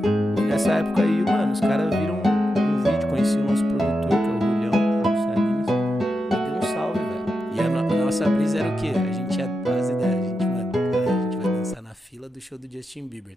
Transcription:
\new Staff \with { instrumentName = "Nylon-string guitar" } { \time 6/8 \key cis \minor \tempo 4. = 63 << { <bis gis'>8 <dis' bis'>16 <e' cis''>16 <fis' dis''>8 <bis' gis''>8 <a' fis''>8 <gis' e''>8 | <fis' dis''>8 <a' fis''>8 <fis' dis''>8 <e' cis''>4. | \key e \major <gis' e''>8 <a' fis''>4 <b' gis''>8 <e'' b''>4 | <b' gis''>4 <a' fis''>8 <fis' dis''>4. |
<e' cis''>8 <dis' b'>8 <e' cis''>8 <fis' dis''>8 <fis' cis''>4 | <e' b'>4. gis'16 b'16 a'8 b'8 | } \\ { gis,8 <gis bis>8 <gis bis>8 <gis bis>8 <gis bis>8 <gis bis>8 | fis,8 <gis bis>8 <gis bis>8 e,8 <gis cis'>8 <gis cis'>8 | e,8 <gis e'>8 <gis e'>8 <gis e'>8 <gis e'>8 <gis e'>8 | b,8 <a fis'>8 <a fis'>8 a8 <a fis'>8 <a fis'>8 |
e8 <gis e'>8 gis8 a,8 <fis cis'>8 <fis cis'>8 | b,8 <fis e'>8 <fis e'>8 b,8 <fis dis'>8 <fis dis'>8 | } >> }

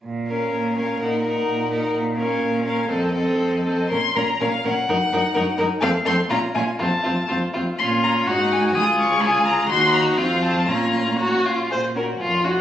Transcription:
<<
  \new Staff \with { instrumentName = "Violin" } { \time 2/4 \key bes \minor \tempo 4 = 124 r8 f''4 f''8 | ges''8 ges''4 ges''8 | r8 f''4 f''8 | ees''8 ees''4 ees''8 |
c'''8 bes''8 f''8 ges''8~ | ges''4. r8 | f''8 c'''8 bes''8 aes''8 | a''4 r4 |
c'''8 bes''8 ges''8 aes''8 | ees'''8 des'''8 aes''8 bes''8 | c'''8 bes''8 f''8 a''8 | bes''4 r4 |
aes'8 ges'8 des'8 ees'8 | }
  \new Staff \with { instrumentName = "Violin" } { \time 2/4 \key bes \minor r8 bes'4 bes'8 | bes'8 bes'4 bes'8 | r8 bes'4 bes'8 | a'8 a'4 a'8 |
bes'8 bes'8 bes'8 bes'8 | bes'8 bes'8 bes'8 bes'8 | a'8 a'8 f'8 f'8 | f'8 f'8 f'8 f'8 |
f'4 ges'4 | aes'4 aes'4 | ges'4 f'4 | f'4 ges'8 f'8 |
c''8 bes'8 f'8 ges'8 | }
  \new Staff \with { instrumentName = "Viola" } { \time 2/4 \key bes \minor r8 des'4 des'8 | ees'8 ees'4 ees'8 | r8 des'4 des'8 | c'8 c'4 c'8 |
des'8 des'8 des'8 des'8 | ees'8 ees'8 ees'8 ees'8 | c'8 c'8 des'8 des'8 | c'8 c'8 c'8 c'8 |
des'4 ees'4 | f'4 f'4 | ees'4 c'4 | des'4. r8 |
r8 des'8 r8 des'8 | }
  \new Staff \with { instrumentName = "Cello" } { \clef bass \time 2/4 \key bes \minor bes,4 bes,4 | bes,4 bes,4 | bes,4 bes,4 | f,4 f,4 |
bes,8 bes,8 bes,8 bes,8 | ges,8 ges,8 ges,8 ges,8 | f,8 f,8 bes,8 bes,8 | f,8 f,8 f,8 f,8 |
bes,4 aes,4 | des,2 | ees,4 f,4 | bes,4. r8 |
bes,4 f,4 | }
>>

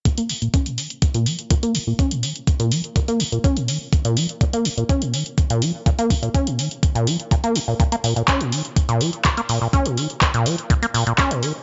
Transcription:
<<
  \new Staff \with { instrumentName = "Acid bass" } { \clef bass \time 4/4 \key bes \minor \tempo 4 = 124 bes,16 bes16 bes,16 bes,16 des'16 bes,16 ees16 r8 bes,16 f16 r16 bes,16 bes16 bes,16 bes,16 | des'16 bes,16 ees16 r8 bes,16 f16 r16 bes,16 bes16 bes,16 bes,16 des'16 bes,16 ees16 r16 | r16 bes,16 f16 r16 bes,16 bes16 bes,16 bes,16 des'16 bes,16 ees16 r8 bes,16 f16 r16 | bes,16 bes16 bes,16 bes,16 des'16 bes,16 ees16 r8 bes,16 f16 r16 bes,16 bes16 bes,16 bes,16 |
bes,16 bes16 bes,16 bes,16 des'16 bes,16 ees16 r8 bes,16 f16 r16 bes,16 bes16 bes,16 bes,16 | des'16 bes,16 ees16 r8 bes,16 f16 r16 bes,16 bes16 bes,16 bes,16 des'16 bes,16 ees16 r16 | }
  \new DrumStaff \with { instrumentName = "Drums" } \drummode { \time 4/4 <hh bd>16 hh16 hho16 hh16 <hh bd>16 hh16 hho16 hh16 <hh bd>16 hh16 hho16 hh16 <hh bd>16 hh16 hho8 | <hh bd>16 hh16 hho16 hh16 <hh bd>16 hh16 hho16 hh16 <hh bd>16 hh16 hho16 hh16 <hh bd>16 hh16 hho8 | <hh bd>16 hh16 hho16 hh16 <hh bd>16 hh16 hho16 hh16 <hh bd>16 hh16 hho16 hh16 <hh bd>16 hh16 hho8 | <hh bd>16 hh16 <hho bd>16 hh16 <hh bd>16 hh16 hho16 hh16 <hh bd>16 hh16 hho16 hh16 <hh bd>16 hh16 hho8 |
<hh bd>16 hh16 hho16 hh16 <hc hh bd>16 hh16 hho16 hh16 <hh bd>16 hh16 hho16 hh16 <hc hh bd>16 hh16 hho8 | <hh bd>16 hh16 hho16 hh16 <hc hh bd>16 hh16 hho16 hh16 <hh bd>16 hh16 hho16 hh16 <hc hh bd>16 hh16 hho8 | }
>>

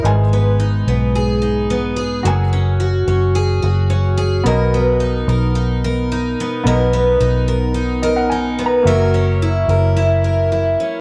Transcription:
<<
  \new Staff \with { instrumentName = "Upright piano" } { \time 4/4 \key b \major \tempo 4 = 109 << { r1 | r1 | r1 | r2 r8 dis''16 fis''16 \tuplet 3/2 { gis''4 ais''8 } |
r1 | } \\ { <dis' b' gis''>1 | <fis' ais' gis''>1 | <b ais' dis''>1 | <b ais' dis''>1 |
<ais fis' e''>1 | } >> }
  \new Staff \with { instrumentName = "Twelve-string acoustic guitar" } { \time 4/4 \key b \major gis,8 b8 dis'8 b8 gis'8 dis'8 b8 gis'8 | fis8 cis'8 fis'8 cis'8 gis'8 fis'8 cis'8 gis'8 | <b, ais'>8 b8 dis'8 ais'8 dis'8 ais'8 dis'8 b8 | <b, ais'>8 b8 dis'8 ais'8 dis'8 ais'8 dis'8 b8 |
<fis ais'>8 cis'8 e'8 ais'8 e'8 ais'8 e'8 cis'8 | }
  \new Staff \with { instrumentName = "Fingered electric bass" } { \clef bass \time 4/4 \key b \major gis,,4. b,,2~ b,,8 | fis,,4. fis,,4 fis,,4. | b,,4. b,,2 r8 | b,,4 b,,2. |
fis,,4. fis,,2 r8 | }
>>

